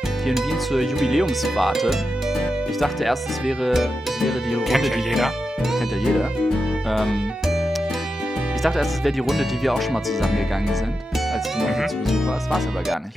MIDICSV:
0, 0, Header, 1, 5, 480
1, 0, Start_track
1, 0, Tempo, 462250
1, 44, Time_signature, 4, 2, 24, 8
1, 13437, End_track
2, 0, Start_track
2, 0, Title_t, "Steel-string acoustic guitar"
2, 0, Program_c, 0, 25
2, 56, Note_on_c, 0, 69, 86
2, 372, Note_off_c, 0, 69, 0
2, 380, Note_on_c, 0, 71, 105
2, 815, Note_off_c, 0, 71, 0
2, 1020, Note_on_c, 0, 67, 75
2, 1332, Note_on_c, 0, 69, 81
2, 1333, Note_off_c, 0, 67, 0
2, 1479, Note_off_c, 0, 69, 0
2, 1504, Note_on_c, 0, 71, 83
2, 1785, Note_off_c, 0, 71, 0
2, 1816, Note_on_c, 0, 72, 99
2, 1961, Note_off_c, 0, 72, 0
2, 1996, Note_on_c, 0, 76, 116
2, 2075, Note_off_c, 0, 76, 0
2, 2306, Note_on_c, 0, 74, 93
2, 2737, Note_off_c, 0, 74, 0
2, 3901, Note_on_c, 0, 74, 114
2, 3983, Note_off_c, 0, 74, 0
2, 4221, Note_on_c, 0, 71, 103
2, 4811, Note_off_c, 0, 71, 0
2, 4882, Note_on_c, 0, 72, 93
2, 5235, Note_off_c, 0, 72, 0
2, 5235, Note_on_c, 0, 71, 93
2, 5354, Note_off_c, 0, 71, 0
2, 5358, Note_on_c, 0, 74, 82
2, 5832, Note_off_c, 0, 74, 0
2, 5861, Note_on_c, 0, 71, 85
2, 7229, Note_off_c, 0, 71, 0
2, 7721, Note_on_c, 0, 74, 103
2, 8167, Note_off_c, 0, 74, 0
2, 8240, Note_on_c, 0, 71, 81
2, 9139, Note_off_c, 0, 71, 0
2, 9644, Note_on_c, 0, 73, 106
2, 10625, Note_on_c, 0, 69, 76
2, 10631, Note_off_c, 0, 73, 0
2, 11365, Note_off_c, 0, 69, 0
2, 11578, Note_on_c, 0, 78, 108
2, 11861, Note_off_c, 0, 78, 0
2, 11887, Note_on_c, 0, 74, 97
2, 12327, Note_off_c, 0, 74, 0
2, 12548, Note_on_c, 0, 75, 79
2, 13026, Note_on_c, 0, 71, 70
2, 13028, Note_off_c, 0, 75, 0
2, 13306, Note_off_c, 0, 71, 0
2, 13345, Note_on_c, 0, 74, 95
2, 13437, Note_off_c, 0, 74, 0
2, 13437, End_track
3, 0, Start_track
3, 0, Title_t, "Violin"
3, 0, Program_c, 1, 40
3, 30, Note_on_c, 1, 71, 106
3, 3381, Note_on_c, 1, 67, 99
3, 3397, Note_off_c, 1, 71, 0
3, 3849, Note_off_c, 1, 67, 0
3, 3855, Note_on_c, 1, 69, 101
3, 5807, Note_on_c, 1, 71, 89
3, 5823, Note_off_c, 1, 69, 0
3, 6277, Note_on_c, 1, 72, 96
3, 6293, Note_off_c, 1, 71, 0
3, 6601, Note_on_c, 1, 71, 86
3, 6617, Note_off_c, 1, 72, 0
3, 6758, Note_off_c, 1, 71, 0
3, 6764, Note_on_c, 1, 69, 96
3, 7208, Note_off_c, 1, 69, 0
3, 7247, Note_on_c, 1, 69, 97
3, 7573, Note_on_c, 1, 66, 83
3, 7588, Note_off_c, 1, 69, 0
3, 7732, Note_on_c, 1, 67, 102
3, 7747, Note_off_c, 1, 66, 0
3, 9628, Note_on_c, 1, 64, 84
3, 9644, Note_off_c, 1, 67, 0
3, 11573, Note_on_c, 1, 66, 88
3, 11588, Note_off_c, 1, 64, 0
3, 12511, Note_on_c, 1, 63, 85
3, 12526, Note_off_c, 1, 66, 0
3, 13437, Note_off_c, 1, 63, 0
3, 13437, End_track
4, 0, Start_track
4, 0, Title_t, "Steel-string acoustic guitar"
4, 0, Program_c, 2, 25
4, 40, Note_on_c, 2, 50, 53
4, 44, Note_on_c, 2, 53, 60
4, 53, Note_on_c, 2, 59, 68
4, 55, Note_on_c, 2, 62, 68
4, 59, Note_on_c, 2, 67, 71
4, 273, Note_off_c, 2, 50, 0
4, 274, Note_off_c, 2, 53, 0
4, 279, Note_off_c, 2, 59, 0
4, 280, Note_off_c, 2, 62, 0
4, 282, Note_off_c, 2, 67, 0
4, 520, Note_on_c, 2, 50, 95
4, 527, Note_on_c, 2, 59, 89
4, 529, Note_on_c, 2, 53, 88
4, 533, Note_on_c, 2, 62, 89
4, 535, Note_on_c, 2, 67, 88
4, 643, Note_off_c, 2, 50, 0
4, 647, Note_off_c, 2, 59, 0
4, 648, Note_off_c, 2, 53, 0
4, 650, Note_off_c, 2, 62, 0
4, 651, Note_off_c, 2, 67, 0
4, 836, Note_on_c, 2, 67, 58
4, 846, Note_on_c, 2, 62, 55
4, 858, Note_on_c, 2, 59, 54
4, 985, Note_off_c, 2, 59, 0
4, 988, Note_off_c, 2, 62, 0
4, 991, Note_on_c, 2, 50, 68
4, 995, Note_off_c, 2, 67, 0
4, 995, Note_on_c, 2, 53, 68
4, 998, Note_on_c, 2, 59, 65
4, 1000, Note_on_c, 2, 62, 64
4, 1006, Note_on_c, 2, 67, 70
4, 1227, Note_off_c, 2, 50, 0
4, 1229, Note_off_c, 2, 53, 0
4, 1231, Note_off_c, 2, 59, 0
4, 1232, Note_off_c, 2, 62, 0
4, 1235, Note_off_c, 2, 67, 0
4, 1476, Note_on_c, 2, 50, 74
4, 1483, Note_on_c, 2, 53, 86
4, 1483, Note_on_c, 2, 59, 84
4, 1489, Note_on_c, 2, 62, 83
4, 1493, Note_on_c, 2, 67, 81
4, 1601, Note_off_c, 2, 50, 0
4, 1604, Note_off_c, 2, 53, 0
4, 1604, Note_off_c, 2, 59, 0
4, 1607, Note_off_c, 2, 62, 0
4, 1609, Note_off_c, 2, 67, 0
4, 1955, Note_on_c, 2, 50, 54
4, 1958, Note_on_c, 2, 53, 55
4, 1961, Note_on_c, 2, 59, 57
4, 1967, Note_on_c, 2, 62, 64
4, 1968, Note_on_c, 2, 67, 57
4, 2189, Note_off_c, 2, 50, 0
4, 2190, Note_off_c, 2, 53, 0
4, 2192, Note_off_c, 2, 59, 0
4, 2195, Note_off_c, 2, 62, 0
4, 2195, Note_off_c, 2, 67, 0
4, 2437, Note_on_c, 2, 50, 98
4, 2444, Note_on_c, 2, 53, 81
4, 2447, Note_on_c, 2, 59, 81
4, 2449, Note_on_c, 2, 62, 93
4, 2453, Note_on_c, 2, 67, 114
4, 2561, Note_off_c, 2, 50, 0
4, 2564, Note_off_c, 2, 53, 0
4, 2566, Note_off_c, 2, 59, 0
4, 2567, Note_off_c, 2, 62, 0
4, 2569, Note_off_c, 2, 67, 0
4, 2761, Note_on_c, 2, 67, 60
4, 2778, Note_on_c, 2, 62, 54
4, 2786, Note_on_c, 2, 59, 53
4, 2917, Note_off_c, 2, 67, 0
4, 2919, Note_off_c, 2, 59, 0
4, 2920, Note_on_c, 2, 50, 69
4, 2925, Note_off_c, 2, 62, 0
4, 2931, Note_on_c, 2, 53, 73
4, 2931, Note_on_c, 2, 59, 72
4, 2937, Note_on_c, 2, 62, 77
4, 2940, Note_on_c, 2, 67, 83
4, 3151, Note_off_c, 2, 50, 0
4, 3156, Note_off_c, 2, 53, 0
4, 3156, Note_off_c, 2, 59, 0
4, 3159, Note_off_c, 2, 62, 0
4, 3161, Note_off_c, 2, 67, 0
4, 3408, Note_on_c, 2, 50, 82
4, 3416, Note_on_c, 2, 53, 80
4, 3417, Note_on_c, 2, 59, 88
4, 3421, Note_on_c, 2, 62, 74
4, 3425, Note_on_c, 2, 67, 88
4, 3526, Note_off_c, 2, 50, 0
4, 3530, Note_off_c, 2, 53, 0
4, 3531, Note_off_c, 2, 59, 0
4, 3532, Note_off_c, 2, 62, 0
4, 3534, Note_off_c, 2, 67, 0
4, 3882, Note_on_c, 2, 50, 62
4, 3886, Note_on_c, 2, 57, 56
4, 3887, Note_on_c, 2, 60, 59
4, 3892, Note_on_c, 2, 69, 74
4, 3893, Note_on_c, 2, 66, 70
4, 4111, Note_off_c, 2, 50, 0
4, 4113, Note_off_c, 2, 57, 0
4, 4114, Note_off_c, 2, 60, 0
4, 4117, Note_off_c, 2, 66, 0
4, 4117, Note_off_c, 2, 69, 0
4, 4361, Note_on_c, 2, 50, 92
4, 4365, Note_on_c, 2, 57, 98
4, 4369, Note_on_c, 2, 60, 102
4, 4371, Note_on_c, 2, 66, 94
4, 4372, Note_on_c, 2, 69, 89
4, 4482, Note_off_c, 2, 50, 0
4, 4484, Note_off_c, 2, 57, 0
4, 4487, Note_off_c, 2, 60, 0
4, 4487, Note_off_c, 2, 66, 0
4, 4488, Note_off_c, 2, 69, 0
4, 4669, Note_on_c, 2, 69, 63
4, 4684, Note_on_c, 2, 66, 59
4, 4692, Note_on_c, 2, 60, 50
4, 4830, Note_off_c, 2, 69, 0
4, 4836, Note_off_c, 2, 60, 0
4, 4838, Note_off_c, 2, 66, 0
4, 4838, Note_on_c, 2, 50, 75
4, 4841, Note_on_c, 2, 57, 71
4, 4849, Note_on_c, 2, 60, 68
4, 4851, Note_on_c, 2, 66, 70
4, 4855, Note_on_c, 2, 69, 76
4, 5069, Note_off_c, 2, 50, 0
4, 5071, Note_off_c, 2, 57, 0
4, 5075, Note_off_c, 2, 60, 0
4, 5076, Note_off_c, 2, 66, 0
4, 5078, Note_off_c, 2, 69, 0
4, 5320, Note_on_c, 2, 50, 75
4, 5323, Note_on_c, 2, 57, 97
4, 5331, Note_on_c, 2, 60, 83
4, 5331, Note_on_c, 2, 66, 96
4, 5336, Note_on_c, 2, 69, 89
4, 5442, Note_off_c, 2, 50, 0
4, 5443, Note_off_c, 2, 57, 0
4, 5447, Note_off_c, 2, 60, 0
4, 5447, Note_off_c, 2, 66, 0
4, 5450, Note_off_c, 2, 69, 0
4, 5797, Note_on_c, 2, 47, 54
4, 5805, Note_on_c, 2, 54, 54
4, 5807, Note_on_c, 2, 57, 64
4, 5813, Note_on_c, 2, 63, 58
4, 5813, Note_on_c, 2, 66, 54
4, 6029, Note_off_c, 2, 47, 0
4, 6033, Note_off_c, 2, 54, 0
4, 6034, Note_off_c, 2, 57, 0
4, 6037, Note_off_c, 2, 63, 0
4, 6037, Note_off_c, 2, 66, 0
4, 6278, Note_on_c, 2, 47, 90
4, 6286, Note_on_c, 2, 54, 89
4, 6287, Note_on_c, 2, 57, 90
4, 6291, Note_on_c, 2, 63, 94
4, 6294, Note_on_c, 2, 66, 101
4, 6401, Note_off_c, 2, 47, 0
4, 6405, Note_off_c, 2, 54, 0
4, 6405, Note_off_c, 2, 57, 0
4, 6407, Note_off_c, 2, 63, 0
4, 6409, Note_off_c, 2, 66, 0
4, 6593, Note_on_c, 2, 66, 64
4, 6611, Note_on_c, 2, 63, 52
4, 6617, Note_on_c, 2, 57, 52
4, 6753, Note_off_c, 2, 57, 0
4, 6753, Note_off_c, 2, 66, 0
4, 6758, Note_off_c, 2, 63, 0
4, 6758, Note_on_c, 2, 47, 62
4, 6763, Note_on_c, 2, 54, 70
4, 6766, Note_on_c, 2, 57, 66
4, 6770, Note_on_c, 2, 63, 65
4, 6776, Note_on_c, 2, 66, 84
4, 6990, Note_off_c, 2, 47, 0
4, 6992, Note_off_c, 2, 54, 0
4, 6994, Note_off_c, 2, 57, 0
4, 6996, Note_off_c, 2, 63, 0
4, 6999, Note_off_c, 2, 66, 0
4, 7241, Note_on_c, 2, 47, 88
4, 7246, Note_on_c, 2, 54, 75
4, 7246, Note_on_c, 2, 57, 74
4, 7249, Note_on_c, 2, 63, 85
4, 7250, Note_on_c, 2, 66, 85
4, 7363, Note_off_c, 2, 47, 0
4, 7365, Note_off_c, 2, 54, 0
4, 7365, Note_off_c, 2, 57, 0
4, 7366, Note_off_c, 2, 63, 0
4, 7367, Note_off_c, 2, 66, 0
4, 7727, Note_on_c, 2, 52, 63
4, 7732, Note_on_c, 2, 59, 63
4, 7736, Note_on_c, 2, 62, 72
4, 7739, Note_on_c, 2, 67, 67
4, 7954, Note_off_c, 2, 52, 0
4, 7957, Note_off_c, 2, 59, 0
4, 7959, Note_off_c, 2, 62, 0
4, 7960, Note_off_c, 2, 67, 0
4, 8200, Note_on_c, 2, 52, 80
4, 8203, Note_on_c, 2, 59, 86
4, 8209, Note_on_c, 2, 62, 94
4, 8211, Note_on_c, 2, 67, 88
4, 8322, Note_off_c, 2, 52, 0
4, 8323, Note_off_c, 2, 59, 0
4, 8327, Note_off_c, 2, 62, 0
4, 8328, Note_off_c, 2, 67, 0
4, 8512, Note_on_c, 2, 67, 67
4, 8529, Note_on_c, 2, 62, 57
4, 8534, Note_on_c, 2, 59, 46
4, 8672, Note_off_c, 2, 67, 0
4, 8673, Note_off_c, 2, 59, 0
4, 8673, Note_off_c, 2, 62, 0
4, 8677, Note_on_c, 2, 52, 62
4, 8685, Note_on_c, 2, 59, 77
4, 8685, Note_on_c, 2, 62, 73
4, 8692, Note_on_c, 2, 67, 72
4, 8910, Note_off_c, 2, 52, 0
4, 8913, Note_off_c, 2, 59, 0
4, 8914, Note_off_c, 2, 62, 0
4, 8917, Note_off_c, 2, 67, 0
4, 9163, Note_on_c, 2, 52, 76
4, 9166, Note_on_c, 2, 59, 91
4, 9175, Note_on_c, 2, 62, 83
4, 9179, Note_on_c, 2, 67, 93
4, 9284, Note_off_c, 2, 52, 0
4, 9285, Note_off_c, 2, 59, 0
4, 9290, Note_off_c, 2, 62, 0
4, 9291, Note_off_c, 2, 67, 0
4, 9650, Note_on_c, 2, 52, 56
4, 9652, Note_on_c, 2, 55, 59
4, 9658, Note_on_c, 2, 61, 59
4, 9661, Note_on_c, 2, 64, 66
4, 9662, Note_on_c, 2, 69, 71
4, 9876, Note_off_c, 2, 52, 0
4, 9877, Note_off_c, 2, 55, 0
4, 9880, Note_off_c, 2, 61, 0
4, 9882, Note_off_c, 2, 64, 0
4, 9882, Note_off_c, 2, 69, 0
4, 10131, Note_on_c, 2, 52, 80
4, 10136, Note_on_c, 2, 55, 101
4, 10140, Note_on_c, 2, 61, 86
4, 10141, Note_on_c, 2, 64, 88
4, 10145, Note_on_c, 2, 69, 97
4, 10248, Note_off_c, 2, 52, 0
4, 10250, Note_off_c, 2, 55, 0
4, 10252, Note_off_c, 2, 61, 0
4, 10253, Note_off_c, 2, 64, 0
4, 10255, Note_off_c, 2, 69, 0
4, 10437, Note_on_c, 2, 69, 64
4, 10451, Note_on_c, 2, 64, 58
4, 10465, Note_on_c, 2, 61, 49
4, 10595, Note_off_c, 2, 69, 0
4, 10602, Note_off_c, 2, 64, 0
4, 10603, Note_off_c, 2, 61, 0
4, 10613, Note_on_c, 2, 52, 63
4, 10614, Note_on_c, 2, 55, 69
4, 10616, Note_on_c, 2, 61, 78
4, 10622, Note_on_c, 2, 64, 77
4, 10624, Note_on_c, 2, 69, 72
4, 10837, Note_off_c, 2, 52, 0
4, 10838, Note_off_c, 2, 55, 0
4, 10839, Note_off_c, 2, 61, 0
4, 10842, Note_off_c, 2, 64, 0
4, 10843, Note_off_c, 2, 69, 0
4, 11074, Note_on_c, 2, 52, 78
4, 11077, Note_on_c, 2, 55, 79
4, 11081, Note_on_c, 2, 61, 79
4, 11086, Note_on_c, 2, 64, 84
4, 11086, Note_on_c, 2, 69, 95
4, 11199, Note_off_c, 2, 52, 0
4, 11201, Note_off_c, 2, 55, 0
4, 11203, Note_off_c, 2, 61, 0
4, 11205, Note_off_c, 2, 64, 0
4, 11206, Note_off_c, 2, 69, 0
4, 11564, Note_on_c, 2, 50, 51
4, 11567, Note_on_c, 2, 57, 69
4, 11570, Note_on_c, 2, 60, 61
4, 11572, Note_on_c, 2, 66, 64
4, 11577, Note_on_c, 2, 69, 59
4, 11793, Note_off_c, 2, 50, 0
4, 11794, Note_off_c, 2, 57, 0
4, 11796, Note_off_c, 2, 60, 0
4, 11797, Note_off_c, 2, 66, 0
4, 11800, Note_off_c, 2, 69, 0
4, 12041, Note_on_c, 2, 50, 85
4, 12044, Note_on_c, 2, 57, 88
4, 12048, Note_on_c, 2, 60, 93
4, 12052, Note_on_c, 2, 69, 91
4, 12054, Note_on_c, 2, 66, 98
4, 12163, Note_off_c, 2, 50, 0
4, 12164, Note_off_c, 2, 57, 0
4, 12166, Note_off_c, 2, 60, 0
4, 12168, Note_off_c, 2, 69, 0
4, 12170, Note_off_c, 2, 66, 0
4, 12347, Note_on_c, 2, 69, 56
4, 12361, Note_on_c, 2, 66, 54
4, 12371, Note_on_c, 2, 60, 50
4, 12510, Note_off_c, 2, 69, 0
4, 12517, Note_off_c, 2, 66, 0
4, 12519, Note_off_c, 2, 60, 0
4, 12519, Note_on_c, 2, 47, 65
4, 12521, Note_on_c, 2, 54, 69
4, 12524, Note_on_c, 2, 57, 75
4, 12528, Note_on_c, 2, 63, 73
4, 12530, Note_on_c, 2, 66, 77
4, 12751, Note_off_c, 2, 47, 0
4, 12752, Note_off_c, 2, 54, 0
4, 12753, Note_off_c, 2, 57, 0
4, 12755, Note_off_c, 2, 63, 0
4, 12756, Note_off_c, 2, 66, 0
4, 12992, Note_on_c, 2, 47, 80
4, 13000, Note_on_c, 2, 54, 82
4, 13004, Note_on_c, 2, 57, 85
4, 13005, Note_on_c, 2, 63, 87
4, 13009, Note_on_c, 2, 66, 84
4, 13118, Note_off_c, 2, 47, 0
4, 13122, Note_off_c, 2, 54, 0
4, 13124, Note_off_c, 2, 57, 0
4, 13125, Note_off_c, 2, 63, 0
4, 13127, Note_off_c, 2, 66, 0
4, 13437, End_track
5, 0, Start_track
5, 0, Title_t, "Upright bass"
5, 0, Program_c, 3, 32
5, 35, Note_on_c, 3, 31, 91
5, 805, Note_off_c, 3, 31, 0
5, 991, Note_on_c, 3, 38, 72
5, 1763, Note_off_c, 3, 38, 0
5, 1953, Note_on_c, 3, 31, 91
5, 2723, Note_off_c, 3, 31, 0
5, 2913, Note_on_c, 3, 38, 81
5, 3683, Note_off_c, 3, 38, 0
5, 3872, Note_on_c, 3, 38, 98
5, 4643, Note_off_c, 3, 38, 0
5, 4839, Note_on_c, 3, 33, 75
5, 5607, Note_off_c, 3, 33, 0
5, 5793, Note_on_c, 3, 35, 86
5, 6564, Note_off_c, 3, 35, 0
5, 6755, Note_on_c, 3, 30, 78
5, 7525, Note_off_c, 3, 30, 0
5, 7713, Note_on_c, 3, 40, 89
5, 8484, Note_off_c, 3, 40, 0
5, 8680, Note_on_c, 3, 35, 77
5, 9448, Note_off_c, 3, 35, 0
5, 9630, Note_on_c, 3, 33, 80
5, 10402, Note_off_c, 3, 33, 0
5, 10591, Note_on_c, 3, 28, 82
5, 11362, Note_off_c, 3, 28, 0
5, 11547, Note_on_c, 3, 38, 91
5, 12320, Note_off_c, 3, 38, 0
5, 12515, Note_on_c, 3, 35, 97
5, 13285, Note_off_c, 3, 35, 0
5, 13437, End_track
0, 0, End_of_file